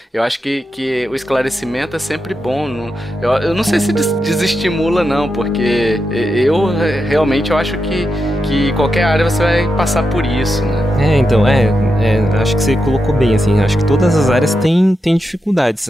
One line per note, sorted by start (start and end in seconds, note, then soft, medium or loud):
0.38 14.66 G#1 medium
0.38 14.66 G#2 medium
0.38 1.38 G4 medium
1.37 2.37 G#4 loud
2.36 3.83 A#4 medium
3.67 9.58 G#3 medium
3.95 9.86 A#4 medium
4.31 7.71 G#4 loud
8.24 10.21 A#4 loud
10.19 12.17 B4 loud
12.16 13.13 A#4 loud
13.14 14.16 A#4 loud
14.15 14.66 B4 medium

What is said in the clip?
Eu acho que, que o esclarecimento é sempre bom. Não, eu, eu não sei se desestimula, não, porque eu realmente eu acho que que qualquer área você vai passar por isso, né? É, então, é, é, acho que você colocou bem, assim, acho que todas as áreas têm, têm dificuldades.